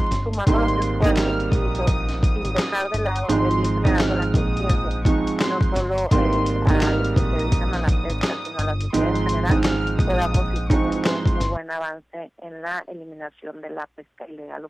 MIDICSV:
0, 0, Header, 1, 5, 480
1, 0, Start_track
1, 0, Key_signature, -4, "major"
1, 0, Tempo, 705882
1, 317, Time_signature, 4, 2, 24, 8
1, 7868, End_track
2, 0, Start_track
2, 0, Title_t, "Violin section"
2, 0, Program_c, 0, 48
2, 315, Note_on_c, 0, 84, 107
2, 678, Note_off_c, 0, 84, 0
2, 700, Note_on_c, 0, 87, 84
2, 786, Note_off_c, 0, 87, 0
2, 802, Note_on_c, 0, 89, 86
2, 1016, Note_off_c, 0, 89, 0
2, 1031, Note_on_c, 0, 87, 90
2, 1487, Note_off_c, 0, 87, 0
2, 1519, Note_on_c, 0, 87, 85
2, 2211, Note_off_c, 0, 87, 0
2, 2227, Note_on_c, 0, 84, 116
2, 2594, Note_off_c, 0, 84, 0
2, 2616, Note_on_c, 0, 87, 80
2, 2704, Note_off_c, 0, 87, 0
2, 2718, Note_on_c, 0, 89, 86
2, 2934, Note_off_c, 0, 89, 0
2, 2966, Note_on_c, 0, 87, 92
2, 3414, Note_off_c, 0, 87, 0
2, 3438, Note_on_c, 0, 85, 70
2, 3653, Note_off_c, 0, 85, 0
2, 3665, Note_on_c, 0, 84, 89
2, 3886, Note_off_c, 0, 84, 0
2, 4153, Note_on_c, 0, 84, 110
2, 4517, Note_off_c, 0, 84, 0
2, 4552, Note_on_c, 0, 87, 74
2, 4626, Note_on_c, 0, 89, 85
2, 4633, Note_off_c, 0, 87, 0
2, 4847, Note_off_c, 0, 89, 0
2, 4876, Note_on_c, 0, 87, 92
2, 5329, Note_off_c, 0, 87, 0
2, 5365, Note_on_c, 0, 87, 83
2, 6053, Note_off_c, 0, 87, 0
2, 6075, Note_on_c, 0, 84, 105
2, 6438, Note_off_c, 0, 84, 0
2, 6453, Note_on_c, 0, 87, 77
2, 6542, Note_off_c, 0, 87, 0
2, 6545, Note_on_c, 0, 89, 87
2, 6766, Note_off_c, 0, 89, 0
2, 6796, Note_on_c, 0, 87, 91
2, 7249, Note_off_c, 0, 87, 0
2, 7274, Note_on_c, 0, 85, 69
2, 7491, Note_off_c, 0, 85, 0
2, 7510, Note_on_c, 0, 84, 91
2, 7729, Note_off_c, 0, 84, 0
2, 7868, End_track
3, 0, Start_track
3, 0, Title_t, "Upright piano"
3, 0, Program_c, 1, 0
3, 323, Note_on_c, 1, 44, 93
3, 324, Note_on_c, 1, 55, 81
3, 326, Note_on_c, 1, 58, 89
3, 327, Note_on_c, 1, 60, 88
3, 328, Note_on_c, 1, 63, 98
3, 671, Note_off_c, 1, 44, 0
3, 671, Note_off_c, 1, 55, 0
3, 672, Note_off_c, 1, 58, 0
3, 673, Note_off_c, 1, 60, 0
3, 673, Note_off_c, 1, 63, 0
3, 712, Note_on_c, 1, 44, 93
3, 713, Note_on_c, 1, 55, 88
3, 714, Note_on_c, 1, 58, 83
3, 715, Note_on_c, 1, 60, 79
3, 716, Note_on_c, 1, 63, 102
3, 1918, Note_off_c, 1, 44, 0
3, 1919, Note_off_c, 1, 55, 0
3, 1919, Note_off_c, 1, 58, 0
3, 1920, Note_off_c, 1, 60, 0
3, 1921, Note_off_c, 1, 63, 0
3, 2231, Note_on_c, 1, 44, 94
3, 2233, Note_on_c, 1, 53, 88
3, 2234, Note_on_c, 1, 56, 88
3, 2235, Note_on_c, 1, 60, 92
3, 2236, Note_on_c, 1, 63, 105
3, 2584, Note_off_c, 1, 44, 0
3, 2585, Note_off_c, 1, 53, 0
3, 2586, Note_off_c, 1, 56, 0
3, 2586, Note_off_c, 1, 60, 0
3, 2587, Note_off_c, 1, 63, 0
3, 2618, Note_on_c, 1, 44, 91
3, 2620, Note_on_c, 1, 53, 84
3, 2621, Note_on_c, 1, 56, 85
3, 2622, Note_on_c, 1, 60, 83
3, 2623, Note_on_c, 1, 63, 99
3, 3382, Note_off_c, 1, 44, 0
3, 3383, Note_off_c, 1, 53, 0
3, 3383, Note_off_c, 1, 56, 0
3, 3384, Note_off_c, 1, 60, 0
3, 3384, Note_off_c, 1, 63, 0
3, 3433, Note_on_c, 1, 44, 92
3, 3435, Note_on_c, 1, 53, 82
3, 3436, Note_on_c, 1, 56, 72
3, 3438, Note_on_c, 1, 60, 84
3, 3438, Note_on_c, 1, 63, 94
3, 3885, Note_off_c, 1, 44, 0
3, 3886, Note_off_c, 1, 53, 0
3, 3886, Note_off_c, 1, 56, 0
3, 3887, Note_off_c, 1, 60, 0
3, 3887, Note_off_c, 1, 63, 0
3, 4162, Note_on_c, 1, 44, 92
3, 4164, Note_on_c, 1, 55, 83
3, 4164, Note_on_c, 1, 58, 92
3, 4166, Note_on_c, 1, 60, 88
3, 4167, Note_on_c, 1, 63, 94
3, 4510, Note_off_c, 1, 44, 0
3, 4511, Note_off_c, 1, 55, 0
3, 4511, Note_off_c, 1, 58, 0
3, 4512, Note_off_c, 1, 60, 0
3, 4512, Note_off_c, 1, 63, 0
3, 4552, Note_on_c, 1, 44, 92
3, 4554, Note_on_c, 1, 55, 87
3, 4555, Note_on_c, 1, 58, 83
3, 4556, Note_on_c, 1, 60, 80
3, 4557, Note_on_c, 1, 63, 103
3, 5758, Note_off_c, 1, 44, 0
3, 5759, Note_off_c, 1, 55, 0
3, 5760, Note_off_c, 1, 58, 0
3, 5760, Note_off_c, 1, 60, 0
3, 5761, Note_off_c, 1, 63, 0
3, 6070, Note_on_c, 1, 44, 93
3, 6072, Note_on_c, 1, 53, 88
3, 6072, Note_on_c, 1, 56, 86
3, 6073, Note_on_c, 1, 60, 90
3, 6074, Note_on_c, 1, 63, 106
3, 6424, Note_off_c, 1, 44, 0
3, 6425, Note_off_c, 1, 53, 0
3, 6425, Note_off_c, 1, 56, 0
3, 6425, Note_off_c, 1, 60, 0
3, 6426, Note_off_c, 1, 63, 0
3, 6459, Note_on_c, 1, 44, 93
3, 6460, Note_on_c, 1, 53, 79
3, 6462, Note_on_c, 1, 56, 84
3, 6463, Note_on_c, 1, 60, 84
3, 6464, Note_on_c, 1, 63, 98
3, 7222, Note_off_c, 1, 44, 0
3, 7223, Note_off_c, 1, 53, 0
3, 7223, Note_off_c, 1, 56, 0
3, 7224, Note_off_c, 1, 60, 0
3, 7225, Note_off_c, 1, 63, 0
3, 7274, Note_on_c, 1, 44, 95
3, 7276, Note_on_c, 1, 53, 83
3, 7277, Note_on_c, 1, 56, 77
3, 7278, Note_on_c, 1, 60, 82
3, 7279, Note_on_c, 1, 63, 98
3, 7725, Note_off_c, 1, 44, 0
3, 7726, Note_off_c, 1, 53, 0
3, 7727, Note_off_c, 1, 56, 0
3, 7727, Note_off_c, 1, 60, 0
3, 7728, Note_off_c, 1, 63, 0
3, 7868, End_track
4, 0, Start_track
4, 0, Title_t, "Fingered electric bass"
4, 0, Program_c, 2, 33
4, 78, Note_on_c, 2, 31, 92
4, 262, Note_off_c, 2, 31, 0
4, 319, Note_on_c, 2, 32, 115
4, 1011, Note_off_c, 2, 32, 0
4, 1032, Note_on_c, 2, 34, 91
4, 1633, Note_off_c, 2, 34, 0
4, 1664, Note_on_c, 2, 32, 91
4, 1736, Note_off_c, 2, 32, 0
4, 1998, Note_on_c, 2, 31, 96
4, 2182, Note_off_c, 2, 31, 0
4, 2238, Note_on_c, 2, 32, 110
4, 2930, Note_off_c, 2, 32, 0
4, 2953, Note_on_c, 2, 34, 96
4, 3553, Note_off_c, 2, 34, 0
4, 3918, Note_on_c, 2, 31, 87
4, 4103, Note_off_c, 2, 31, 0
4, 4159, Note_on_c, 2, 32, 113
4, 4851, Note_off_c, 2, 32, 0
4, 4873, Note_on_c, 2, 34, 92
4, 5473, Note_off_c, 2, 34, 0
4, 5504, Note_on_c, 2, 32, 93
4, 5576, Note_off_c, 2, 32, 0
4, 5838, Note_on_c, 2, 31, 98
4, 6022, Note_off_c, 2, 31, 0
4, 6079, Note_on_c, 2, 32, 112
4, 6770, Note_off_c, 2, 32, 0
4, 6793, Note_on_c, 2, 34, 93
4, 7393, Note_off_c, 2, 34, 0
4, 7758, Note_on_c, 2, 31, 93
4, 7868, Note_off_c, 2, 31, 0
4, 7868, End_track
5, 0, Start_track
5, 0, Title_t, "Drums"
5, 75, Note_on_c, 9, 38, 40
5, 80, Note_on_c, 9, 42, 84
5, 143, Note_off_c, 9, 38, 0
5, 148, Note_off_c, 9, 42, 0
5, 227, Note_on_c, 9, 42, 54
5, 295, Note_off_c, 9, 42, 0
5, 319, Note_on_c, 9, 36, 117
5, 320, Note_on_c, 9, 42, 108
5, 387, Note_off_c, 9, 36, 0
5, 388, Note_off_c, 9, 42, 0
5, 465, Note_on_c, 9, 42, 37
5, 533, Note_off_c, 9, 42, 0
5, 557, Note_on_c, 9, 42, 78
5, 625, Note_off_c, 9, 42, 0
5, 697, Note_on_c, 9, 36, 96
5, 707, Note_on_c, 9, 42, 57
5, 765, Note_off_c, 9, 36, 0
5, 775, Note_off_c, 9, 42, 0
5, 793, Note_on_c, 9, 39, 89
5, 797, Note_on_c, 9, 26, 66
5, 798, Note_on_c, 9, 42, 107
5, 799, Note_on_c, 9, 38, 113
5, 861, Note_off_c, 9, 39, 0
5, 865, Note_off_c, 9, 26, 0
5, 866, Note_off_c, 9, 42, 0
5, 867, Note_off_c, 9, 38, 0
5, 951, Note_on_c, 9, 42, 37
5, 1019, Note_off_c, 9, 42, 0
5, 1031, Note_on_c, 9, 36, 99
5, 1039, Note_on_c, 9, 42, 69
5, 1099, Note_off_c, 9, 36, 0
5, 1107, Note_off_c, 9, 42, 0
5, 1187, Note_on_c, 9, 42, 46
5, 1255, Note_off_c, 9, 42, 0
5, 1273, Note_on_c, 9, 42, 101
5, 1274, Note_on_c, 9, 36, 89
5, 1341, Note_off_c, 9, 42, 0
5, 1342, Note_off_c, 9, 36, 0
5, 1418, Note_on_c, 9, 42, 36
5, 1423, Note_on_c, 9, 38, 34
5, 1486, Note_off_c, 9, 42, 0
5, 1491, Note_off_c, 9, 38, 0
5, 1515, Note_on_c, 9, 36, 96
5, 1521, Note_on_c, 9, 42, 81
5, 1583, Note_off_c, 9, 36, 0
5, 1589, Note_off_c, 9, 42, 0
5, 1665, Note_on_c, 9, 42, 57
5, 1733, Note_off_c, 9, 42, 0
5, 1751, Note_on_c, 9, 39, 92
5, 1756, Note_on_c, 9, 42, 91
5, 1757, Note_on_c, 9, 38, 118
5, 1766, Note_on_c, 9, 26, 62
5, 1819, Note_off_c, 9, 39, 0
5, 1824, Note_off_c, 9, 42, 0
5, 1825, Note_off_c, 9, 38, 0
5, 1834, Note_off_c, 9, 26, 0
5, 1906, Note_on_c, 9, 42, 36
5, 1974, Note_off_c, 9, 42, 0
5, 1999, Note_on_c, 9, 42, 82
5, 2067, Note_off_c, 9, 42, 0
5, 2146, Note_on_c, 9, 42, 55
5, 2214, Note_off_c, 9, 42, 0
5, 2239, Note_on_c, 9, 42, 106
5, 2307, Note_off_c, 9, 42, 0
5, 2384, Note_on_c, 9, 42, 37
5, 2452, Note_off_c, 9, 42, 0
5, 2477, Note_on_c, 9, 42, 81
5, 2545, Note_off_c, 9, 42, 0
5, 2617, Note_on_c, 9, 36, 98
5, 2628, Note_on_c, 9, 42, 56
5, 2685, Note_off_c, 9, 36, 0
5, 2696, Note_off_c, 9, 42, 0
5, 2713, Note_on_c, 9, 39, 92
5, 2718, Note_on_c, 9, 26, 69
5, 2718, Note_on_c, 9, 42, 104
5, 2719, Note_on_c, 9, 38, 112
5, 2781, Note_off_c, 9, 39, 0
5, 2786, Note_off_c, 9, 26, 0
5, 2786, Note_off_c, 9, 42, 0
5, 2787, Note_off_c, 9, 38, 0
5, 2871, Note_on_c, 9, 42, 37
5, 2939, Note_off_c, 9, 42, 0
5, 2951, Note_on_c, 9, 36, 100
5, 2959, Note_on_c, 9, 42, 69
5, 3019, Note_off_c, 9, 36, 0
5, 3027, Note_off_c, 9, 42, 0
5, 3107, Note_on_c, 9, 42, 46
5, 3175, Note_off_c, 9, 42, 0
5, 3193, Note_on_c, 9, 42, 98
5, 3194, Note_on_c, 9, 36, 89
5, 3261, Note_off_c, 9, 42, 0
5, 3262, Note_off_c, 9, 36, 0
5, 3339, Note_on_c, 9, 42, 37
5, 3407, Note_off_c, 9, 42, 0
5, 3435, Note_on_c, 9, 36, 96
5, 3443, Note_on_c, 9, 42, 84
5, 3503, Note_off_c, 9, 36, 0
5, 3511, Note_off_c, 9, 42, 0
5, 3586, Note_on_c, 9, 42, 56
5, 3654, Note_off_c, 9, 42, 0
5, 3671, Note_on_c, 9, 39, 99
5, 3676, Note_on_c, 9, 42, 93
5, 3677, Note_on_c, 9, 38, 123
5, 3685, Note_on_c, 9, 26, 66
5, 3739, Note_off_c, 9, 39, 0
5, 3744, Note_off_c, 9, 42, 0
5, 3745, Note_off_c, 9, 38, 0
5, 3753, Note_off_c, 9, 26, 0
5, 3814, Note_on_c, 9, 36, 92
5, 3826, Note_on_c, 9, 42, 36
5, 3882, Note_off_c, 9, 36, 0
5, 3894, Note_off_c, 9, 42, 0
5, 3914, Note_on_c, 9, 38, 38
5, 3919, Note_on_c, 9, 42, 84
5, 3982, Note_off_c, 9, 38, 0
5, 3987, Note_off_c, 9, 42, 0
5, 4067, Note_on_c, 9, 42, 54
5, 4135, Note_off_c, 9, 42, 0
5, 4158, Note_on_c, 9, 36, 114
5, 4160, Note_on_c, 9, 42, 108
5, 4226, Note_off_c, 9, 36, 0
5, 4228, Note_off_c, 9, 42, 0
5, 4304, Note_on_c, 9, 42, 36
5, 4372, Note_off_c, 9, 42, 0
5, 4397, Note_on_c, 9, 42, 79
5, 4465, Note_off_c, 9, 42, 0
5, 4537, Note_on_c, 9, 36, 101
5, 4547, Note_on_c, 9, 42, 57
5, 4605, Note_off_c, 9, 36, 0
5, 4615, Note_off_c, 9, 42, 0
5, 4633, Note_on_c, 9, 39, 90
5, 4637, Note_on_c, 9, 26, 70
5, 4638, Note_on_c, 9, 42, 102
5, 4639, Note_on_c, 9, 38, 112
5, 4701, Note_off_c, 9, 39, 0
5, 4705, Note_off_c, 9, 26, 0
5, 4706, Note_off_c, 9, 42, 0
5, 4707, Note_off_c, 9, 38, 0
5, 4791, Note_on_c, 9, 42, 36
5, 4859, Note_off_c, 9, 42, 0
5, 4872, Note_on_c, 9, 36, 100
5, 4879, Note_on_c, 9, 42, 73
5, 4940, Note_off_c, 9, 36, 0
5, 4947, Note_off_c, 9, 42, 0
5, 5027, Note_on_c, 9, 42, 46
5, 5095, Note_off_c, 9, 42, 0
5, 5113, Note_on_c, 9, 42, 102
5, 5114, Note_on_c, 9, 36, 84
5, 5181, Note_off_c, 9, 42, 0
5, 5182, Note_off_c, 9, 36, 0
5, 5259, Note_on_c, 9, 42, 36
5, 5264, Note_on_c, 9, 38, 34
5, 5327, Note_off_c, 9, 42, 0
5, 5332, Note_off_c, 9, 38, 0
5, 5355, Note_on_c, 9, 36, 91
5, 5362, Note_on_c, 9, 42, 83
5, 5423, Note_off_c, 9, 36, 0
5, 5430, Note_off_c, 9, 42, 0
5, 5505, Note_on_c, 9, 42, 55
5, 5573, Note_off_c, 9, 42, 0
5, 5591, Note_on_c, 9, 39, 94
5, 5596, Note_on_c, 9, 42, 88
5, 5597, Note_on_c, 9, 38, 121
5, 5605, Note_on_c, 9, 26, 62
5, 5659, Note_off_c, 9, 39, 0
5, 5664, Note_off_c, 9, 42, 0
5, 5665, Note_off_c, 9, 38, 0
5, 5673, Note_off_c, 9, 26, 0
5, 5746, Note_on_c, 9, 42, 36
5, 5814, Note_off_c, 9, 42, 0
5, 5839, Note_on_c, 9, 42, 81
5, 5907, Note_off_c, 9, 42, 0
5, 5987, Note_on_c, 9, 42, 55
5, 6055, Note_off_c, 9, 42, 0
5, 6079, Note_on_c, 9, 42, 109
5, 6147, Note_off_c, 9, 42, 0
5, 6224, Note_on_c, 9, 42, 36
5, 6292, Note_off_c, 9, 42, 0
5, 6317, Note_on_c, 9, 42, 79
5, 6385, Note_off_c, 9, 42, 0
5, 6457, Note_on_c, 9, 36, 98
5, 6468, Note_on_c, 9, 42, 59
5, 6525, Note_off_c, 9, 36, 0
5, 6536, Note_off_c, 9, 42, 0
5, 6554, Note_on_c, 9, 39, 91
5, 6557, Note_on_c, 9, 26, 69
5, 6558, Note_on_c, 9, 42, 105
5, 6559, Note_on_c, 9, 38, 112
5, 6622, Note_off_c, 9, 39, 0
5, 6625, Note_off_c, 9, 26, 0
5, 6626, Note_off_c, 9, 42, 0
5, 6627, Note_off_c, 9, 38, 0
5, 6711, Note_on_c, 9, 42, 37
5, 6779, Note_off_c, 9, 42, 0
5, 6792, Note_on_c, 9, 36, 99
5, 6799, Note_on_c, 9, 42, 70
5, 6860, Note_off_c, 9, 36, 0
5, 6867, Note_off_c, 9, 42, 0
5, 6947, Note_on_c, 9, 42, 45
5, 7015, Note_off_c, 9, 42, 0
5, 7033, Note_on_c, 9, 42, 99
5, 7034, Note_on_c, 9, 36, 86
5, 7101, Note_off_c, 9, 42, 0
5, 7102, Note_off_c, 9, 36, 0
5, 7179, Note_on_c, 9, 42, 35
5, 7247, Note_off_c, 9, 42, 0
5, 7275, Note_on_c, 9, 36, 92
5, 7281, Note_on_c, 9, 42, 83
5, 7343, Note_off_c, 9, 36, 0
5, 7349, Note_off_c, 9, 42, 0
5, 7426, Note_on_c, 9, 42, 55
5, 7494, Note_off_c, 9, 42, 0
5, 7511, Note_on_c, 9, 39, 95
5, 7516, Note_on_c, 9, 42, 89
5, 7517, Note_on_c, 9, 38, 124
5, 7525, Note_on_c, 9, 26, 64
5, 7579, Note_off_c, 9, 39, 0
5, 7584, Note_off_c, 9, 42, 0
5, 7585, Note_off_c, 9, 38, 0
5, 7593, Note_off_c, 9, 26, 0
5, 7653, Note_on_c, 9, 36, 94
5, 7665, Note_on_c, 9, 42, 38
5, 7721, Note_off_c, 9, 36, 0
5, 7733, Note_off_c, 9, 42, 0
5, 7754, Note_on_c, 9, 38, 40
5, 7759, Note_on_c, 9, 42, 84
5, 7822, Note_off_c, 9, 38, 0
5, 7827, Note_off_c, 9, 42, 0
5, 7868, End_track
0, 0, End_of_file